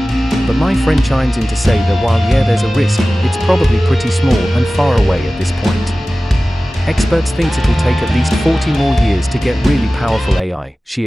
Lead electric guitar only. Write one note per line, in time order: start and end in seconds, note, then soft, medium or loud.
0.00 0.97 C4 loud
1.68 2.10 F5 medium
2.13 2.33 F5 medium
2.34 2.55 F5 medium
2.58 3.20 C5 medium
3.23 3.86 G#4 medium
3.89 5.17 A#4 medium
7.44 7.65 C5 medium
7.44 7.65 A5 medium
7.66 7.86 C5 medium
7.66 7.87 A5 medium
7.89 8.08 C5 medium
7.89 8.10 A5 medium
8.10 8.30 D#5 medium
8.10 8.31 G5 medium
8.34 8.53 D#5 medium
8.34 8.54 G5 loud
8.55 8.75 D#5 medium
8.55 8.76 G5 medium
8.77 9.12 F5 medium
10.12 10.40 C5 medium